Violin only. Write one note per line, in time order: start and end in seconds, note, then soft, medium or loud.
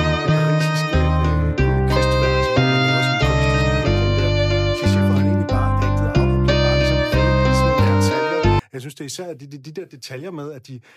0.00 0.28 D#5 medium
0.29 1.23 D#5 medium
1.92 2.58 C5 medium
2.56 3.24 F5 medium
3.22 3.87 D#5 medium
3.87 5.14 D5 medium
6.49 7.10 D5 medium
7.15 7.81 C5 medium
7.80 8.46 A#4 medium
8.45 8.59 A4 medium